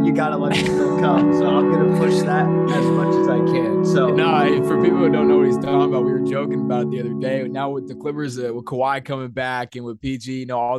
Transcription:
ambient pad
0.02 E3 G3 D4 F#4
1.89 E4
3.77 D3 A3 C#4 F#4

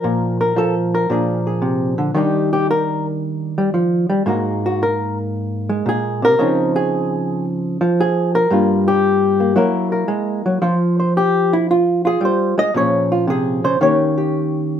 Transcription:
hollow-body jazz guitar
Already playing: F3 D4 A#4
0.04 A#2
0.41 A#4
0.56 F3 A4
0.95 A#4
1.10 A#2 F3 D4 G#4
1.47 G#4
1.62 C3
1.98 D3
2.14 D#3 G3 D4 D#4 G4
2.53 G4
2.71 A#4
3.58 G3
3.74 F3
4.10 G3
4.26 G#2 G#3 A#3 F#4 A#4
4.66 F#4
4.83 A#4
5.69 G#3
5.86 A#2 G#4
6.22 C3 A#4
6.39 C#3 F3 C4 D#4
6.76 G#4
7.81 F3
8.01 G#4
8.35 A#4
8.50 G2 G3 A#3 F4
8.88 G4
9.40 A#3
9.56 F#3 A#3 E4 A#4
9.92 A#4
10.08 G#3
10.46 F#3
10.62 F3 F4 C5
11.00 C5
11.17 G4
11.53 E4
11.71 F4
12.05 F4 G#4
12.21 G3
12.25 C5
12.58 G#3 D#5
12.74 A#2 F3 C#4 G#4 C#5
13.12 F4
13.27 C3 G#4
13.64 C#3 C5
13.81 D#3 A#3 C#4 G4 C#5
14.18 G4

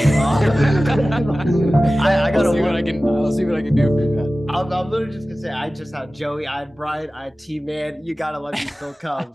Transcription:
upright piano
Already playing: D5
0.04 D2
0.31 A2
0.58 D3
1.45 F3
1.74 D2 F5
2.04 D5
2.35 A3 D4 F4 C5
3.02 A3 D4 F4 D5
3.70 D2 A2
3.76 D3 A3 D5
3.82 F4 A4

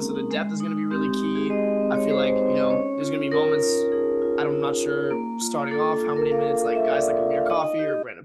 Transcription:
vibraphone
Already playing: G#3 C4 C#4 D#4 G#4
0.00 A#3
0.15 D#4
0.31 G#3
0.60 D#4
0.91 C4 G4
1.21 D#4
1.35 G#4
1.50 G#3 D#5
1.80 C4
1.95 C#5
2.10 D#4 C5
2.41 C4
2.55 D#5
2.70 C#4 C#5
3.01 F4
3.31 D#4 A#4
3.63 F4
3.92 D#4 G#4
4.22 F4
4.52 D#4
4.81 F4
5.10 A#3
5.41 F4
5.71 D4 A4
6.01 F4
6.16 A#4
6.31 D4 F5
6.61 F4
6.75 E5
6.89 D4 D5
7.19 F4
7.35 F5
7.50 D#4 D#5
7.79 G4

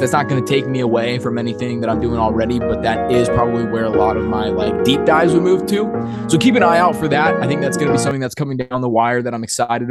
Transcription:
upright piano
Already playing: G#2 F#4 C#5
0.16 G#3
0.33 F#4
0.48 G#4 B4
0.69 B3
0.86 G#3
1.04 B3
1.24 G#4
1.41 B3
1.60 G#4
1.76 B3
1.92 D#2
2.10 F#3
2.27 A#3
2.46 F#3
2.61 A#3 A#4 D#5
2.79 F#3
2.95 A#3 C#5 F5
3.14 F#3 B4 D#5
3.28 A#3 A#4 C#5
3.46 F#3
3.62 G#3
3.79 A#3
3.93 D#2 F#4 A#4
4.11 F#3
4.29 A#3
4.48 F#3
4.61 A#3 F4 G#4
4.79 F#3 F#4 A#4
4.94 A#3 F4 G#4
5.11 F#3 C#4 F4
5.27 A#3 D#4 F#4
5.45 F#3
5.62 G#3
5.79 A#3
5.94 A#2
6.13 G#3
6.30 A#3
6.46 G#3
6.60 A#3 A#4 D#5
6.78 G#3
6.93 A#3
7.11 F3
7.26 G#3 A#4 C#5
7.43 F3
7.58 F#3
7.75 F3
7.87 A#2 F4 A#4
8.06 G#3 A#4 C#5

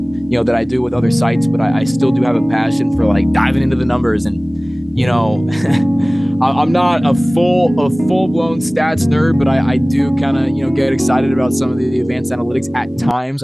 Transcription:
tine electric piano
Already playing: D#2 D#3 F#3 A#3 C#4 D#4 F4 C#5
0.94 A#2 E3
0.99 C#3 E3 G#3 A#3
1.05 A#4
1.35 C#4
1.69 C4
2.01 C#4
2.34 D#4
2.67 C#4
2.94 D#2 D#3
2.99 G3 A#3 C#4 D#4
3.04 E3
4.95 G#2 B2 D#3 A#4
5.01 D#3 F#3 B3 F#4
5.36 D#4
5.68 F#3 A#3 C#4
6.68 B3
7.01 D#3 F#3 A#3
7.63 F#3 B3 C#4 G#4
7.67 B3
8.00 F#3 B3 D#4
8.95 F#2 E3 G#3
8.99 C#3 E3 A#3 C#4 F#4
9.34 C#4
9.65 B3
9.99 C#4
10.32 D#4
10.67 E4
11.00 A#3 C#4 F#4
11.50 G#4
12.00 A#4
12.51 C#5
12.96 B2 F#3
13.02 C#3 D#3 A#3 C#4 D#4
13.07 F4

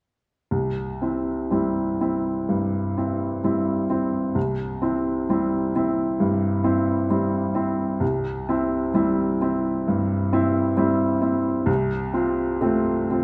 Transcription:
grand piano
0.51 C2
1.02 C4 E4
1.51 G3 C4 E4
2.01 C4 E4
2.49 G2
2.98 C4 E4
3.44 G3 C4 E4
3.90 C4 E4
4.35 C2
4.82 C4 E4
5.29 G3 C4 E4
5.76 C4 E4
6.20 G2
6.64 C4 E4
7.10 G3 C4 E4
7.55 C4 E4
8.00 C2
8.49 C4 E4
8.94 G3 C4 E4
9.41 C4 E4
9.88 G2
10.33 C4 E4
10.77 G3 C4 E4
11.21 C4 E4
11.66 C2
12.14 C4 F4
12.61 A3 C4 F4
13.10 C4 F4

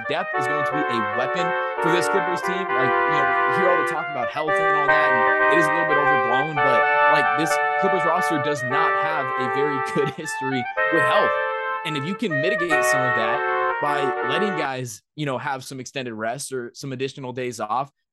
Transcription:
bandoneon
0.04 D5
0.19 D#5
0.33 F#4 A4 D5
0.72 F#4 A4 C5
1.12 D5
1.37 F#4 A4 C5
1.77 D4 F#4 A#4
2.16 C5
2.42 F4 G4 B4
2.68 F4 G4 B4
3.96 F5
4.22 D5
4.35 E5
4.47 G4 D5
4.87 D#4 G4 C5
5.27 D5
5.39 G4 C5 D#5
5.91 G5
5.98 A5
6.06 G5
6.32 G5
6.56 A4 D5 F#5
6.82 D5 F#5 A5
7.24 G5
7.43 G5
7.49 A4 D5 F#5
8.18 F#5
8.45 D5
8.57 D#5
8.70 G4 A4 D5
9.08 G4 A4 C5
10.24 A5
10.51 F#5
10.65 G5
10.77 A4 C5 D#5
11.15 A4 D5
12.30 D#5
12.58 D5
12.70 F#4 A4 D#5
13.22 D5
13.33 C5
13.68 A#4
13.85 D4 F#4 A4
14.16 A#4
14.21 D4 F#4 A4

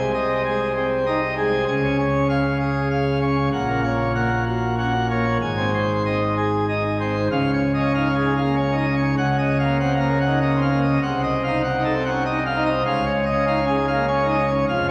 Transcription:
pipe organ
Already playing: C2 C3 G#5
0.00 G#3
0.14 D#5
0.45 G#3 G#4
0.76 C4
1.06 D#4 D#5
1.38 G#3 G#4
1.68 C#2 C#3 G#5
1.84 C#4
1.99 C#5
2.30 C#4 F5
2.60 G#4
2.91 F5
3.22 C#4 C#5
3.53 A#1 A#2 F#5
3.69 A#3
3.84 C#5
4.15 A#3 F#5
4.47 F#4
4.78 C#4 F#5
5.10 A#3 C#5
5.42 G#1 G#2 G#5
5.57 C4
5.74 C5
6.06 C4 D#5
6.37 G#4
6.69 D#4 D#5
7.00 C4 C5
7.32 C#2 C#3 F5
7.53 C#5
7.74 D#5
7.79 C#4
7.95 D#4 F5
8.10 C#4
8.15 G#4
8.26 G#3
8.36 F5
8.41 A#3
8.56 C#4 C#5
8.72 D#4
8.77 D#5
8.87 C#4
8.97 C#5
9.18 C#2 C#3 F#5
9.39 D#5
9.59 F5
9.64 A#3
9.80 C4 F#5
9.95 A#3
10.00 A#4
10.10 C#4
10.21 F#5
10.26 D#4
10.41 A#3 D#5
10.56 C4
10.62 F5
10.71 A#3
10.82 D#5
11.02 C2 C3 F#5
11.23 D#5
11.44 F5
11.48 D#4
11.64 F#5
11.79 D#4
11.84 A4
11.95 C4
12.05 F#5
12.10 C#4
12.26 D#4 D#5
12.46 F5
12.56 D#4
12.66 D#5
12.86 C#2 C#3 F5
13.06 C#5
13.26 D#5
13.32 C#4
13.47 D#4 F5
13.63 C#4
13.68 G#4
13.77 G#3
13.88 F5
13.93 A#3
14.08 C#4 C#5
14.24 D#4
14.29 D#5
14.38 C#4
14.48 C#5
14.69 F1 F2 F5

